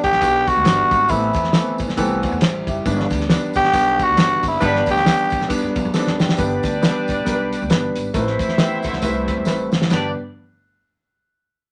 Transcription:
Already playing: grand piano B3 D4 G4
0.04 upright bass G1, tenor saxophone G4, kick, ride, tambourine
0.12 upright bass B1, snare
0.21 upright bass B1, grand piano B3 D4 F#4, kick, ride, tambourine
0.27 grand piano G4
0.47 tenor saxophone F#4, kick, ride, tambourine
0.56 upright bass D2
0.64 upright bass G1, grand piano B3 D4 F#4, snare, ride, tambourine
0.71 grand piano G3
0.91 upright bass G#1, kick, ride, tambourine
1.09 upright bass A1, grand piano E3 A3 B3 C4 A4, tenor saxophone E4, kick, ride, tambourine
1.33 upright bass E2, kick, ride, tambourine
1.44 snare
1.53 grand piano E3 A3 B3 C4 A4, snare, ride, tambourine
1.78 upright bass A1, kick, ride, tambourine
1.88 upright bass C2, snare
1.97 upright bass C2, grand piano E3 A3 B3 C4 A4, clean electric guitar B3 G4, kick, ride, tambourine
2.23 clean electric guitar A3 F#4, kick, ride, tambourine
2.32 upright bass E2
2.40 upright bass A1, clean electric guitar G3 E4, grand piano E4 C5, snare, ride, tambourine
2.67 upright bass F#1, grand piano G4 E5, kick, ride, tambourine
2.85 upright bass G1, grand piano G3 B3 D4, kick, ride, tambourine
3.00 snare
3.10 upright bass D2, kick, ride, tambourine
3.20 snare
3.29 grand piano G3 B3 D4, snare, ride, tambourine
3.53 upright bass G1, tenor saxophone G4, kick, ride, tambourine
3.64 upright bass B1, snare
3.72 upright bass B1, grand piano G3 B3 D4, kick, ride, tambourine
3.99 kick, ride, tambourine
4.03 tenor saxophone F#4
4.09 upright bass D2
4.16 upright bass G1, grand piano G3 B3 C#4, snare, ride, tambourine
4.22 grand piano D4
4.43 upright bass F#1, kick, open hi-hat, ride, tambourine
4.48 tenor saxophone E4
4.59 upright bass G1, grand piano G3 B3 D4, horn section B3 D4 G4 B4, kick, hi-hat pedal, ride, tambourine
4.65 tenor saxophone D4
4.75 snare
4.86 upright bass D2, kick, ride, tambourine
4.91 tenor saxophone G4
4.97 snare
5.04 grand piano G3 B3 D4, snare, ride, tambourine
5.30 upright bass G1, kick, ride, tambourine
5.41 upright bass B1, snare
5.48 grand piano G3 B3 D4, kick, ride, tambourine
5.63 upright bass G2
5.76 upright bass B2, clean electric guitar F#3 D4, kick, ride, tambourine
5.85 upright bass E2
5.94 grand piano G3 B3 C4, clean electric guitar A4, muted upright bass stroke, snare, tambourine
5.99 grand piano D4
6.07 upright bass F#2, snare
6.19 upright bass G2, clean electric guitar B3 G4, snare, tambourine
6.29 snare
6.37 upright bass G1, grand piano G3 B3 D4 B4, horn section D4 G4 B4 D5, kick, closed hi-hat, tambourine
6.63 upright bass D2, kick, closed hi-hat, tambourine
6.82 grand piano G3 B3 D4 B4, snare, closed hi-hat, tambourine
7.08 upright bass G1, kick, closed hi-hat, tambourine
7.18 upright bass B1
7.25 upright bass B1, grand piano G3 B3 D4 A#4, kick, closed hi-hat, tambourine
7.31 grand piano B4
7.53 closed hi-hat, tambourine
7.62 upright bass D2
7.70 upright bass G1, grand piano G3 B3 D4 B4, snare, closed hi-hat, tambourine
7.96 upright bass G#1, closed hi-hat, tambourine
8.14 upright bass A1, grand piano A3 C4 E4 A#4, horn section E4 C5 E5, kick, closed hi-hat, tambourine
8.20 grand piano B4
8.27 snare
8.39 upright bass E2, kick, closed hi-hat, tambourine
8.48 snare
8.58 grand piano A3 C4 E4 B4, clean electric guitar B3 G4, snare, closed hi-hat, tambourine
8.82 upright bass A1, clean electric guitar A3 F#4, kick, closed hi-hat, tambourine
8.93 upright bass C2, snare
9.02 upright bass C2, clean electric guitar G3 E4, grand piano A3 C4 E4 B4, kick, closed hi-hat, tambourine
9.28 kick, closed hi-hat, tambourine
9.37 upright bass E2
9.45 upright bass A1, grand piano A3 C4 E4 B4, snare, tambourine
9.72 upright bass F#1, snare, tambourine
9.82 snare
9.90 upright bass G1, grand piano G3 B3 D4 B4, horn section B3 D4 G4 D5, snare, ride bell, tambourine

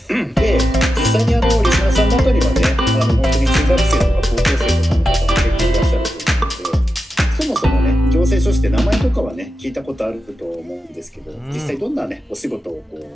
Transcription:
0.37 fm bass A1, clean electric guitar C4 G4 B4, synth pluck C5 E5, kick, shekere
0.59 cross-stick, open hi-hat, shekere
0.74 fm bass A1, synth pluck C5 E5, closed hi-hat, shekere
0.82 kick, clap, closed hi-hat
0.97 clean electric guitar C4 G4 B4, cross-stick
1.05 fm bass A2, open hi-hat, shekere
1.19 closed hi-hat, shekere
1.28 kick, shekere
1.42 fm bass A1, clean electric guitar C4 G4 B4, synth pluck C5 A5
1.50 open hi-hat, shekere
1.65 clean electric guitar C4 G4 C5, closed hi-hat, high woodblock, shekere
1.73 fm bass A1, kick, clap, shekere
1.95 fm bass A1, clean electric guitar C4 G4 B4, open hi-hat, shekere
2.10 closed hi-hat, shekere
2.18 fm bass A1, synth pluck A4 C5, kick, shekere
2.41 cross-stick, open hi-hat, shekere
2.56 fm bass A1, synth pluck A4 C5, closed hi-hat, shekere
2.64 kick, clap, closed hi-hat, shekere
2.78 clean electric guitar C4 G4 B4, cross-stick, high woodblock
2.87 fm bass A2, open hi-hat, shekere
3.01 closed hi-hat, high woodblock, shekere
3.09 kick, shekere
3.24 fm bass A1, clean electric guitar C4 G4 B4, synth pluck C5 E5, closed hi-hat
3.32 open hi-hat, shekere
3.46 clean electric guitar C4 G4 C5, closed hi-hat, shekere
3.54 fm bass A1, kick, clap, shekere
3.77 fm bass A1, clean electric guitar F#4 G4 D5, open hi-hat, shekere
3.93 closed hi-hat, high woodblock, shekere
4.00 fm bass E1, synth pluck B4 D5, kick
4.23 cross-stick, open hi-hat, shekere
4.37 fm bass E1, synth pluck B4 D5, closed hi-hat, shekere
4.46 kick, clap, closed hi-hat, shekere
4.60 clean electric guitar F#4 G4 D5, cross-stick
4.68 fm bass E2, open hi-hat, shekere
4.83 closed hi-hat, shekere
4.91 kick, shekere
5.06 fm bass E1, clean electric guitar F#4 G4 D5, synth pluck E5 G5
5.14 open hi-hat, shekere
5.28 clean electric guitar E4 G4 D5, closed hi-hat, high woodblock, shekere
5.37 fm bass E1, kick, clap, shekere
5.59 fm bass E1, clean electric guitar E4 F4 C5, open hi-hat, shekere
5.74 closed hi-hat, shekere
5.82 kick, shekere
6.05 cross-stick, open hi-hat, shekere
6.20 closed hi-hat, shekere
6.28 kick, clap, closed hi-hat, shekere
6.42 cross-stick, high woodblock
6.50 open hi-hat, shekere
6.65 closed hi-hat, high woodblock, shekere
6.73 kick, shekere
6.88 closed hi-hat
6.96 open hi-hat, shekere
7.10 closed hi-hat, shekere
7.18 kick, clap, shekere
7.41 open hi-hat, shekere
7.56 closed hi-hat, high woodblock, shekere
7.64 fm bass A1, clean electric guitar C4 G4 B4, synth pluck A5, kick
8.78 snare
8.92 snare
9.01 kick

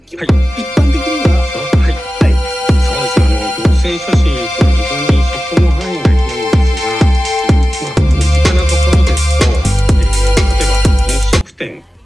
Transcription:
0.29 violin section C5 F5 D6, kick
0.43 closed hi-hat
0.53 open hi-hat
0.67 closed hi-hat
0.77 kick, closed hi-hat
0.91 closed hi-hat
1.01 open hi-hat
1.15 closed hi-hat
1.25 kick, closed hi-hat
1.39 closed hi-hat
1.49 open hi-hat
1.63 open hi-hat
1.73 kick, closed hi-hat
1.87 closed hi-hat
1.97 violin section B4 G5 F6, open hi-hat
2.10 closed hi-hat
2.21 kick, closed hi-hat
2.35 closed hi-hat
2.45 open hi-hat
2.59 closed hi-hat
2.69 kick, closed hi-hat
2.83 closed hi-hat
2.93 open hi-hat
3.07 closed hi-hat
3.17 kick, closed hi-hat
3.31 closed hi-hat
3.41 open hi-hat
3.55 closed hi-hat
3.65 kick, closed hi-hat
3.79 closed hi-hat
3.89 violin section C5 F5 D6, open hi-hat
4.03 closed hi-hat
4.13 kick, closed hi-hat
4.27 closed hi-hat
4.37 open hi-hat
4.51 closed hi-hat
4.61 kick, closed hi-hat
4.75 closed hi-hat
4.85 open hi-hat
4.99 closed hi-hat
5.09 kick, closed hi-hat
5.23 closed hi-hat
5.33 open hi-hat
5.47 open hi-hat
5.57 kick, closed hi-hat
5.71 closed hi-hat
5.81 violin section A4 G5 C6, open hi-hat
5.95 closed hi-hat
6.05 kick, closed hi-hat
6.19 closed hi-hat
6.29 open hi-hat
6.43 closed hi-hat
6.53 kick, closed hi-hat
6.67 closed hi-hat
6.77 open hi-hat
6.91 closed hi-hat
7.01 kick, closed hi-hat
7.15 closed hi-hat
7.25 open hi-hat
7.39 closed hi-hat
7.49 kick, closed hi-hat
7.63 closed hi-hat
7.73 open hi-hat
7.87 closed hi-hat
7.97 fm bass D2, violin section C5 F5 D6, kick, closed hi-hat
8.11 closed hi-hat
8.21 open hi-hat
8.35 closed hi-hat
8.45 kick, snare, closed hi-hat
8.59 closed hi-hat
8.69 open hi-hat
8.83 closed hi-hat
8.93 kick, closed hi-hat
9.07 snare, closed hi-hat
9.17 open hi-hat
9.31 open hi-hat
9.41 kick, snare, closed hi-hat
9.55 closed hi-hat
9.65 fm bass G1, violin section B4 G5 F6, open hi-hat
9.79 closed hi-hat
9.89 kick, closed hi-hat
10.03 closed hi-hat
10.13 open hi-hat
10.27 closed hi-hat
10.37 kick, snare, closed hi-hat
10.51 closed hi-hat
10.61 open hi-hat
10.75 closed hi-hat
10.85 kick, closed hi-hat
10.99 closed hi-hat
11.09 open hi-hat
11.23 closed hi-hat
11.33 kick, snare, closed hi-hat

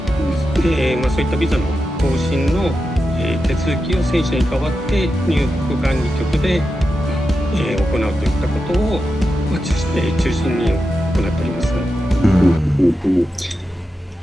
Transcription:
Already playing: accordion A3 F#5 C#6, clean electric guitar C#5
0.06 picked electric bass D2, overdriven electric guitar D3 A3 D4 F#4, soft synth lead C#5, clean electric guitar C#5, accordion E6, kick, open hi-hat
0.31 distorted electric guitar A3 D4, open hi-hat
0.54 overdriven electric guitar D3 A3 D4 F#4, clean electric guitar A4, kick, snare, open hi-hat
0.78 overdriven electric guitar A3 D4 F#4, soft synth lead A4, clean electric guitar G#5, open hi-hat
1.03 picked electric bass D2, kick, open hi-hat
1.27 overdriven electric guitar A3 D4 F#4, clean electric guitar A4, open hi-hat
1.50 overdriven electric guitar D3 A3 D4 F#4, clean electric guitar A4, kick, snare, open hi-hat
1.74 distorted electric guitar A3 D4, open hi-hat
1.98 distorted electric guitar E2 B2, picked electric bass E2, overdriven electric guitar E3 G#3 B3 E4, accordion B4 E5 G#5, soft synth lead B4, clean electric guitar B4, kick, crash
2.23 distorted electric guitar B2 E3, open hi-hat
2.46 distorted electric guitar E2 B2, overdriven electric guitar E3 G#3 B3, clean electric guitar A4, kick, snare, open hi-hat
2.51 overdriven electric guitar E4
2.71 overdriven electric guitar G#3 B3 E4, clean electric guitar G#4, soft synth lead F#5, open hi-hat
2.96 picked electric bass E2, soft synth lead E5, kick, open hi-hat
3.19 distorted electric guitar B2 E3, overdriven electric guitar G#3 B3 E4, clean electric guitar B4, open hi-hat
3.42 distorted electric guitar E2 B2, overdriven electric guitar E3 G#3 B3 E4, clean electric guitar B4, kick, snare, open hi-hat
3.46 soft synth lead E5
3.68 distorted electric guitar B2 E3, snare, open hi-hat
3.92 picked electric bass B1, overdriven electric guitar B2 F#3 B3 D4, accordion D4 F#5 D6, clean electric guitar D5, soft synth lead D5, kick, open hi-hat
4.16 distorted electric guitar F#3 B3, open hi-hat
4.40 overdriven electric guitar B2 F#3 B3 D4, clean electric guitar B4, kick, snare, open hi-hat
4.64 overdriven electric guitar F#3 B3 D4, clean electric guitar A4, soft synth lead B4, open hi-hat
4.89 picked electric bass B1, kick, open hi-hat
5.13 picked electric bass F#2, overdriven electric guitar F#3 B3 D4, clean electric guitar B4, open hi-hat
5.36 picked electric bass E2, overdriven electric guitar B2 F#3 B3 D4, clean electric guitar B4, kick, snare, open hi-hat
5.60 picked electric bass D2, distorted electric guitar F#3 B3, open hi-hat
5.84 picked electric bass D2, overdriven electric guitar D3 F#3 A3 D4, accordion A3 F#5 C#6, soft synth lead A4, clean electric guitar C#5, kick, crash
6.09 distorted electric guitar A3 D4, open hi-hat
6.33 overdriven electric guitar D3 F#3 A3 D4, clean electric guitar A4, kick, snare, open hi-hat
6.56 overdriven electric guitar F#3 A3 D4, clean electric guitar G#4, soft synth lead E5, open hi-hat
6.81 picked electric bass D2, soft synth lead D5, kick, open hi-hat
7.05 overdriven electric guitar F#3 A3 D4, clean electric guitar A4, open hi-hat
7.29 overdriven electric guitar D3 F#3 A3, clean electric guitar A4, soft synth lead D5, kick, snare, open hi-hat
7.33 overdriven electric guitar D4
7.53 distorted electric guitar A3 D4, soft synth lead D5, snare, open hi-hat
7.76 picked electric bass D2, overdriven electric guitar D3 F#3 A3 D4, soft synth lead C#5, clean electric guitar C#5, accordion B5, kick, open hi-hat
8.02 distorted electric guitar A3 D4, open hi-hat
8.25 overdriven electric guitar D3 F#3 A3 D4, clean electric guitar A4, kick, snare, open hi-hat
8.49 overdriven electric guitar F#3 A3 D4, soft synth lead A4, clean electric guitar G#5, open hi-hat
8.74 picked electric bass D2, kick, open hi-hat
8.98 overdriven electric guitar F#3 A3 D4, clean electric guitar A4, open hi-hat
9.21 overdriven electric guitar D3 F#3 A3 D4, clean electric guitar A4, kick, snare, open hi-hat
9.45 distorted electric guitar A3 D4, snare, open hi-hat
9.69 distorted electric guitar E2 B2, picked electric bass E2, overdriven electric guitar E3 G#3 B3 E4, clean electric guitar B4, soft synth lead B4, accordion B4 E5 G#5 E6, kick, crash
9.93 distorted electric guitar B2 E3, open hi-hat
10.17 distorted electric guitar E2 B2, overdriven electric guitar E3 G#3 B3 E4, clean electric guitar A4, kick, snare, open hi-hat
10.42 overdriven electric guitar G#3 B3 E4, clean electric guitar G#4, soft synth lead F#5, open hi-hat
10.66 picked electric bass E2, soft synth lead E5, kick, open hi-hat
10.89 distorted electric guitar B2 E3, overdriven electric guitar G#3 B3 E4, clean electric guitar B4, open hi-hat
11.14 distorted electric guitar E2 B2, overdriven electric guitar E3 G#3 B3 E4, clean electric guitar B4, kick, snare, open hi-hat
11.38 distorted electric guitar B2 E3, soft synth lead D5, open hi-hat
11.62 picked electric bass B1, overdriven electric guitar B2 F#3 B3 D4, accordion D4 F#5 D6, clean electric guitar D5, kick, open hi-hat
11.87 distorted electric guitar F#3 B3, open hi-hat
12.10 overdriven electric guitar B2 F#3 B3 D4, clean electric guitar B4, kick, snare, open hi-hat
12.34 overdriven electric guitar F#3 B3 D4, clean electric guitar A4, open hi-hat

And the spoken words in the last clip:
うん。えーまあ、そういったビザの更新の、えー手続きを選手に代わって入国管理局で、まあえー行うといったことを、まあ中えー中心に行っております。うん